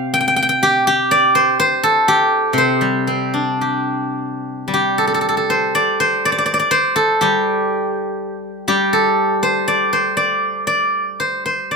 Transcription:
guzheng
Already playing: C3 C5 F5 G5
0.14 G5
0.21 G5
0.28 G5
0.36 G5
0.43 G5
0.49 G5
0.63 G4
0.87 G4
1.11 D5
1.35 C5
1.60 C5
1.83 A4
2.08 G4
2.53 C3
2.58 C5
2.81 G3
3.07 C4
3.34 D4
3.61 G4
4.68 G3
4.74 G4
4.98 A4
5.07 A4
5.14 A4
5.21 A4
5.29 A4
5.37 A4
5.50 C5
5.75 D5
6.00 C5
6.25 D5
6.32 D5
6.38 D5
6.46 D5
6.54 D5
6.59 D5
6.71 C5
6.96 A4
7.21 G3 G4
8.68 G3 G4
8.93 A4
9.43 C5
9.68 D5
9.93 C5
10.17 D5
10.67 D5
11.20 C5
11.46 C5
11.71 D5

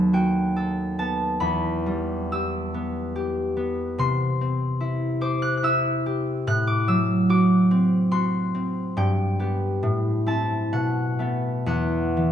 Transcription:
harp
Already playing: D#2 F#3 B3 F#4 A4 F#5 B5 D#6
0.13 F#4 G5
0.56 A4
0.99 B3 A5
1.40 E2 B5
1.86 G3
2.32 G4 E6
2.74 B3
3.16 G4
3.57 B3
3.98 C3 C6
4.41 C4
4.81 E4
5.21 C5 D6
5.42 F#6
5.57 F#6
5.63 E4 E6
6.06 G4
6.47 A2 F#6
6.67 D6
6.88 F#3 E6
7.29 F#4 D6
7.71 C4
8.12 F#4 C6
8.55 C4
8.97 G2 G5
9.39 B3 G4
9.83 A2
10.26 C4 E4 A5
10.73 B2 F#5
11.19 A3 B3
11.66 E2 F#5
12.17 E3

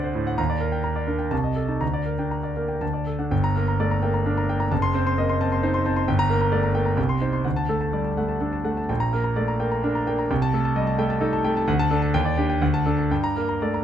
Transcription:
grand piano
Already playing: D2 D4 C5 D5 F#5 C6
0.04 C5
0.15 A2
0.27 F#5
0.38 D#2 A#5
0.50 D5
0.60 A#4
0.72 G5
0.84 A#5
0.96 D5
1.07 D4 A#4
1.19 G5
1.31 C2 A5
1.43 D#5
1.56 A4
1.68 D#4 A5
1.81 D2 A#5
1.94 D5
2.06 A#4
2.19 D4 G5
2.31 A#5
2.43 D5
2.57 A#3 A#4
2.68 G5
2.81 D2 A5
2.93 D5
3.07 A4
3.19 D4 F#5
3.31 G1 G5
3.44 A#5
3.56 A#3 A#4
3.68 A#5
3.80 A3 D5
3.91 A#5
4.03 A#3 G5
4.14 A#5
4.26 D4 A#4
4.38 A#5
4.49 A#3 G5
4.60 A#5
4.72 F#1 A5
4.82 C6
4.94 C4 C5
5.07 C6
5.18 A#3 D#5
5.29 C6
5.41 C4 A5
5.52 C6
5.63 D#4 C5
5.74 C6
5.86 C4 A5
5.96 C6
6.08 G1 G5
6.19 A#5
6.30 A#3 A#4
6.41 A#5
6.52 A3 D5
6.63 A#5
6.75 A#3 G5
6.86 A#5
6.97 C2 G5
7.09 C6
7.21 D#4 C5
7.33 C6
7.44 D2 F#5
7.56 A5
7.69 A3 A4
7.81 A5
7.93 G3 D5
8.04 A5
8.17 A3 F#5
8.28 A5
8.41 D4 A4
8.53 A5
8.64 A3 F#5
8.77 A5
8.89 A#1 G5
9.00 A#5
9.13 A#3 A#4
9.24 A#5
9.36 A3 D5
9.48 A#5
9.60 A#3 G5
9.72 A#5
9.84 D4 A#4
9.95 A#5
10.07 A#3 G5
10.19 A#5
10.31 C2 G5
10.42 A5
10.53 A3 A4
10.65 A5
10.76 G3 D#5
10.87 A5
10.98 A3 G5
11.10 A5
11.21 D#4 A4
11.33 A5
11.44 A3 G5
11.57 A5
11.68 D2 F#5
11.79 A5
11.91 D4 A4
12.02 A5
12.14 D#2 G5
12.25 D5
12.38 D4 G4
12.50 G5
12.62 D2 F#5
12.74 A5
12.86 D4 A4
12.98 A5
13.11 G2 G5
13.24 A#5
13.36 A#3 A#4
13.49 A#5
13.62 A3 D5
13.74 A#5

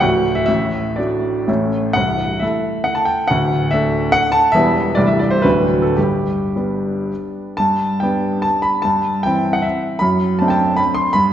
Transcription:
grand piano
0.00 D1 D2 A3 D4 F#4 F#5
0.35 E5
0.46 A1 A2 E5
0.96 A3 D4 F#4 D5
1.48 A1 A2 A3 C#4 A4
1.93 C1 C2 F#5
2.40 A3 E4 A4 E5
2.84 F#5
2.95 A5
3.05 G5
3.28 D1 D2 F#5
3.71 A3 D4 A4 E5
4.12 F#5
4.32 A5
4.52 E1 E2 G3 B3 E4 E5
4.95 C1 C2 G3 A3 E4 D5
5.07 E5
5.19 D5
5.31 C5
5.42 D1 D2 F#3 A3 D4 B4
5.82 A4
5.97 G1 G2 G4
6.56 G3 B3 D4
7.57 G2 A5
8.00 G3 B3 D4 G5
8.42 A5
8.62 B5
8.82 G2 A5
9.23 E3 C4 E4 G5
9.53 F#5
9.62 E5
9.99 F#2 B5
10.39 A3 C4 D4 A5
10.48 G5 A5
10.77 B5
10.94 C6
11.13 G2 B5

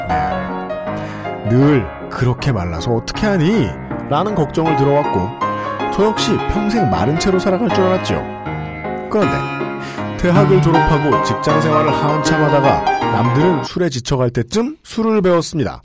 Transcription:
grand piano
Already playing: F5
0.09 F#1 F#2 F#5
0.32 C#5
0.48 F#3 C#4 A#4
0.70 D#5
0.87 G#1 G#2
1.24 F#3 C4 G#4 F5
1.46 D#5
1.62 C#2 C#3 C#5
2.00 F3 C#4 G#4
2.38 G#1 G#2
2.77 F3 C#4 G#4
3.14 C#2 C#3
3.53 C2 C3
3.90 A#1 A#2
4.28 C2 C3
4.65 C#3 F4 G#4 F5 G#5
5.04 G#3 C#4 F4 A#4 A#5
5.41 G#2 C5 C6
5.64 C#5 C#6
5.79 G#3 C#4 F4 G#4 G#5
6.01 A#4 A#5
6.17 C#3 F4
6.39 G#4 G#5
6.55 G#3 C#4 F4
6.76 F#4 F#5
6.94 G#2
7.16 F4 F5
7.32 G#3 C#4 F4
7.69 G#2 C4 G#4 D#5 G#5
8.09 G#3 C4 F#4
8.46 D#2
8.84 G#3 C4 F#4
9.22 C#3 F4
9.60 G#3 C#4 F4
9.98 G#2
10.35 D2 D3
10.74 D#3 G4 A#4 G5 A#5
11.12 G3 C#4 D#4 C5 C6
11.49 A#2 C#5 C#6
11.72 D#5 D#6
11.88 G3 C#4 D#4 A#4 A#5
12.08 C5 C6
12.25 D#3 G4
12.49 A#4 A#5
12.64 G3 C#4 D#4 G#4 G#5
12.87 G4 G5
13.01 A#2 A#4 A#5
13.25 C5 C6
13.40 G3 C#4 D#4 A#4 A#5

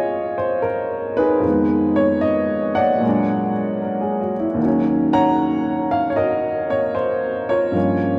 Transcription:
upright piano
Already playing: A#2 G#3 C#4 F4 G#4 C#5 D#5 F5
0.38 C5
0.62 A#4
1.17 D#4 G#4 B4
1.40 F2 D#3
1.48 G#3 B3
1.96 C#5
2.21 D#5
2.75 C#5 D5 F#5
2.98 A#2 F#3
3.03 G#3 A#3
3.09 D4
3.82 A#4
4.01 G#4
4.21 F#4
4.40 E4
4.54 D#2 D#3
4.62 F#3 C#4
5.13 C#5 F#5 A#5
5.91 F5
6.10 C#5
6.16 F#4 A#4 D#5
6.70 C#5
6.95 C5
7.49 F4 A#4 C#5
7.71 G2 F3 A#3
7.77 C#4

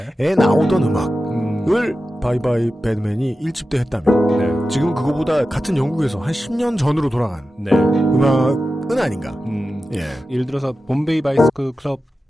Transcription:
upright piano
0.37 G#2 D#3 B3 D#4 G#4 A#4
4.06 G#2 G#3 B3 E4 G#4 B4
7.71 G#2 D#3 B3 D#4 G#4 A#4
11.37 D#2 A#2 A#3 D#4 G4 A#4

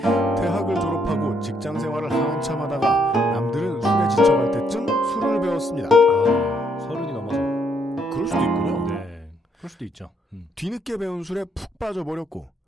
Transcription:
nylon-string guitar
0.03 G2 G3 A#3 C#4 F4
0.76 F4
1.07 G#2
1.75 A#2
2.10 C3 E3 A#3 E4
2.82 G4
3.14 A#2 G#4
3.83 G#2 G4
4.18 G3 C#4 F4 A#4
4.88 C5
5.21 C#4 F4
5.91 A#4
6.25 C3 G3 A#3 E4
6.95 E4
7.30 C#3
7.97 E3
8.31 F2 F3 G#3 D#4
8.36 F4

